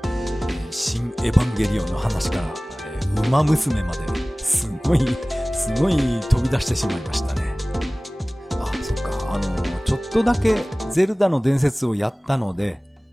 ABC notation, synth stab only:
X:1
M:4/4
L:1/16
Q:"Swing 16ths" 1/4=131
K:Gdor
V:1 name="Synth stab"
[B,CFA]3 [B,CFA] z6 [B,CFA] z4 z | z3 [B,CFA] z6 z [B,CFA] z2 [A,EFG] z | z3 [A,EFG] z6 [A,EFG] z4 z | z3 [A,EFG] z6 z [A,EFG] z2 [A,EFG] z |
z3 [B,CFA] z6 [B,CFA] z4 z | z3 [B,CFA] z6 z [B,CFA] z2 [A,EFG] z |]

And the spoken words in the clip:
えー、新エヴァンゲリオンの話から、えー、馬娘まで、すごい、すごい飛び出してしまいましたね。あ、そっか。あのー、ちょっとだけゼルダの伝説をやったので、